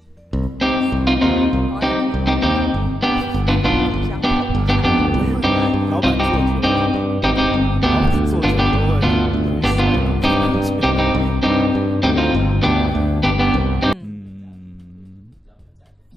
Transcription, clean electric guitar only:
0.61 0.78 C4 medium
0.61 0.78 D#4 medium
0.61 0.78 G4 medium
1.07 1.13 C4 medium
1.07 1.13 D#4 medium
1.07 1.13 F4 medium
1.21 1.43 C4 medium
1.21 1.43 D#4 medium
1.21 1.44 F4 medium
1.82 1.98 C4 medium
1.82 1.99 D#4 medium
1.82 1.99 G4 medium
2.27 2.33 C4 medium
2.27 2.33 D#4 medium
2.27 2.33 G4 medium
2.42 2.64 C4 medium
2.42 2.64 D#4 medium
2.42 2.64 G4 medium
3.03 3.19 B3 medium
3.03 3.19 D4 medium
3.03 3.19 G4 medium
3.48 3.54 B3 medium
3.48 3.54 D4 medium
3.48 3.54 F4 medium
3.64 3.85 B3 medium
3.64 3.85 D4 medium
3.64 3.86 F4 medium
4.24 4.40 B3 medium
4.24 4.40 D4 medium
4.24 4.40 G4 medium
4.69 4.74 B3 medium
4.69 4.74 D4 medium
4.69 4.75 G4 medium
4.84 5.05 B3 medium
4.84 5.05 D4 medium
4.84 5.05 G4 medium
5.44 5.65 C4 medium
5.44 5.65 D#4 medium
5.44 5.65 G4 medium
6.03 6.09 C4 medium
6.03 6.09 D#4 medium
6.03 6.09 F4 medium
6.20 6.35 C4 medium
6.20 6.35 D#4 medium
6.20 6.35 G4 medium
6.63 6.85 C4 medium
6.63 6.85 D#4 medium
6.63 6.85 G4 medium
7.24 7.29 C4 medium
7.24 7.29 D#4 medium
7.24 7.30 G4 medium
7.37 7.53 C4 medium
7.37 7.54 D#4 medium
7.37 7.54 G4 medium
7.83 8.05 B3 medium
7.83 8.05 D4 medium
7.83 8.05 G4 medium
8.43 8.49 B3 medium
8.43 8.49 D4 medium
8.43 8.50 F4 medium
8.59 8.75 B3 medium
8.59 8.75 D4 medium
8.59 8.75 G4 medium
9.03 9.25 B3 medium
9.03 9.25 D4 medium
9.03 9.25 F4 medium
9.64 9.69 B3 medium
9.64 9.69 D4 medium
9.64 9.70 G4 medium
9.78 9.94 B3 medium
9.78 9.94 D4 medium
9.78 9.94 F4 medium
10.24 10.45 C4 medium
10.24 10.45 D#4 medium
10.24 10.45 G4 medium
10.83 10.89 C4 medium
10.83 10.89 D#4 medium
10.83 10.89 G4 medium
10.98 11.15 C4 medium
10.98 11.15 D#4 medium
10.98 11.15 G4 medium
11.43 11.65 C4 medium
11.43 11.65 D#4 medium
11.43 11.65 G4 medium
12.03 12.09 C4 medium
12.03 12.09 D#4 medium
12.03 12.10 G4 medium
12.17 12.33 C4 medium
12.17 12.34 D#4 medium
12.17 12.34 F4 medium
12.63 12.85 B3 medium
12.63 12.85 D4 medium
12.63 12.85 G4 medium
13.23 13.29 B3 medium
13.23 13.29 D4 medium
13.23 13.30 G4 medium
13.39 13.54 B3 medium
13.39 13.55 D4 medium
13.39 13.55 G4 medium
13.82 13.93 C4 medium
13.82 13.93 D#4 medium
13.82 13.93 G4 medium

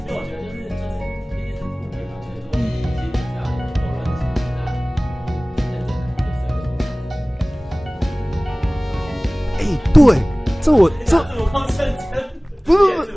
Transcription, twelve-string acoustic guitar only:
0.08 0.39 F#2 medium
0.08 0.39 C#3 medium
0.08 0.39 F#3 medium
0.08 0.39 A#3 medium
0.08 0.39 C#4 medium
0.08 0.38 A#4 medium
0.39 0.69 F#3 soft
0.39 0.69 A#3 soft
0.39 0.70 C#4 soft
0.39 0.70 A#4 soft
0.70 1.00 F#2 medium
0.70 1.00 C#3 medium
0.70 1.00 F#3 medium
0.70 1.00 A#3 medium
0.70 0.99 C#4 medium
0.70 0.98 A#4 medium
0.99 1.29 F#3 soft
0.99 1.30 A#3 soft
0.99 1.30 C#4 soft
0.99 1.30 A#4 soft
1.30 1.61 F#3 soft
1.30 1.61 A#3 soft
1.30 1.61 C#4 soft
1.30 1.60 A#4 medium
1.61 1.91 F#3 soft
1.61 1.92 A#3 soft
1.61 1.92 C#4 soft
1.61 1.92 A#4 soft
1.92 2.23 F#2 medium
1.92 2.23 C#3 medium
1.92 2.23 F#3 medium
1.92 2.22 A#3 medium
1.92 2.21 C#4 medium
1.92 2.20 A#4 medium
2.21 2.52 F#3 soft
2.21 2.53 A#3 soft
2.21 2.53 C#4 soft
2.21 2.53 A#4 soft
2.53 2.83 B2 medium
2.53 2.83 F#3 medium
2.53 2.84 B3 medium
2.53 2.83 D#4 medium
2.53 2.82 F#4 medium
2.83 3.13 B3 soft
2.83 3.14 D#4 medium
2.83 3.14 F#4 medium
3.14 3.44 B2 medium
3.14 3.45 F#3 medium
3.14 3.45 B3 medium
3.14 3.44 D#4 loud
3.14 3.43 F#4 loud
3.45 3.74 B3 soft
3.45 3.74 D#4 soft
3.45 3.75 F#4 medium
3.74 4.05 F#3 medium
3.74 4.06 B3 medium
3.74 4.05 D#4 medium
3.74 4.03 F#4 medium
4.05 4.36 B3 soft
4.05 4.36 D#4 soft
4.05 4.36 F#4 medium
4.36 4.67 B2 medium
4.36 4.67 F#3 medium
4.36 4.67 B3 medium
4.36 4.66 D#4 medium
4.36 4.65 F#4 medium
4.66 4.96 B3 medium
4.66 4.97 D#4 medium
4.66 4.97 F#4 medium
4.97 5.27 B2 medium
4.97 5.28 F#3 medium
4.97 5.27 B3 medium
4.97 5.26 D#4 medium
4.97 5.25 F#4 medium
5.26 5.56 B3 soft
5.26 5.57 D#4 medium
5.26 5.57 F#4 medium
5.57 5.88 B2 medium
5.57 5.88 F#3 medium
5.57 5.88 B3 medium
5.57 5.88 D#4 loud
5.57 5.87 F#4 medium
5.88 6.18 B3 medium
5.88 6.19 D#4 medium
5.88 6.19 F#4 medium
6.18 6.49 F#3 medium
6.18 6.50 B3 medium
6.18 6.49 D#4 medium
6.18 6.48 F#4 medium
6.49 6.79 B3 soft
6.49 6.79 D#4 medium
6.49 6.80 F#4 medium
6.79 7.10 B2 medium
6.79 7.10 F#3 medium
6.79 7.11 B3 medium
6.79 7.10 D#4 loud
6.79 7.09 F#4 medium
7.10 7.41 B3 soft
7.10 7.41 D#4 medium
7.10 7.41 F#4 medium
7.41 7.71 F#2 medium
7.41 7.71 C#3 medium
7.41 7.72 F#3 medium
7.41 7.72 A#3 medium
7.41 7.71 C#4 medium
7.41 7.70 F#4 medium
7.71 8.02 F#3 soft
7.71 8.02 A#3 soft
7.71 8.02 C#4 soft
7.71 8.02 F#4 medium
8.02 8.33 F#2 medium
8.02 8.33 C#3 medium
8.02 8.33 F#3 loud
8.02 8.32 A#3 loud
8.02 8.32 C#4 loud
8.02 8.31 F#4 loud
8.32 8.61 F#3 soft
8.32 8.62 A#3 medium
8.32 8.62 C#4 medium
8.32 8.63 F#4 medium
8.62 8.93 F#3 medium
8.62 8.93 A#3 medium
8.62 8.92 C#4 medium
8.62 8.91 F#4 medium
8.93 9.23 F#3 soft
8.93 9.23 A#3 soft
8.93 9.24 C#4 medium
8.93 9.24 F#4 medium
9.24 9.55 F#2 medium
9.24 9.54 C#3 medium
9.24 9.55 F#3 medium
9.24 9.55 A#3 medium
9.24 9.54 C#4 medium
9.24 9.54 F#4 medium
9.55 9.85 F#3 soft
9.55 9.85 A#3 medium
9.55 9.85 C#4 soft
9.55 9.85 F#4 medium
9.85 10.16 F#2 medium
9.85 10.16 C#3 medium
9.85 10.16 F#3 medium
9.85 10.16 A#3 medium
9.85 10.15 C#4 medium
9.85 10.15 F#4 loud
10.16 10.46 F#3 soft
10.16 10.46 A#3 soft
10.16 10.47 C#4 medium
10.16 10.47 F#4 medium
10.46 10.77 F#2 medium
10.46 10.77 C#3 medium
10.46 10.77 F#3 medium
10.46 10.77 A#3 medium
10.46 10.77 C#4 medium
10.46 10.76 F#4 loud
10.78 11.07 F#3 medium
10.78 11.07 A#3 medium
10.78 11.08 C#4 medium
10.78 11.08 F#4 medium
11.08 11.38 F#3 medium
11.08 11.38 A#3 medium
11.08 11.38 C#4 medium
11.08 11.36 F#4 medium
11.38 11.68 F#3 soft
11.38 11.68 A#3 medium
11.38 11.69 C#4 medium
11.38 11.69 F#4 soft
11.69 11.99 F#2 medium
11.69 11.99 C#3 medium
11.69 12.00 F#3 medium
11.69 12.00 A#3 medium
11.69 11.99 C#4 medium
11.69 11.98 F#4 medium
11.99 12.20 F#3 soft
11.99 12.20 A#3 soft
11.99 12.20 C#4 soft
11.99 12.20 F#4 medium

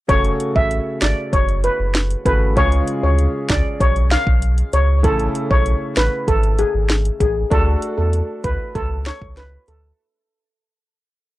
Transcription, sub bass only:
0.09 0.33 F#1 loud
0.56 0.80 A1 medium
1.02 1.14 G#1 medium
1.33 1.69 F#1 loud
1.79 2.15 F#1 medium
2.26 2.58 G#1 medium
2.57 2.81 C#2 loud
3.03 3.27 D2 medium
3.50 3.61 C#2 medium
3.80 4.16 B1 loud
4.27 4.63 B1 medium
4.73 5.06 C#2 loud
5.04 5.28 A1 loud
5.51 5.74 B1 medium
5.97 6.09 A1 loud
6.28 6.64 G#1 loud
6.74 7.10 G#1 medium
7.20 7.44 A1 loud
7.51 7.75 D2 loud
7.98 8.22 E2 medium
8.44 8.56 D2 loud
8.75 9.11 C#2 medium
9.22 9.57 C#2 medium
9.68 9.92 D2 loud

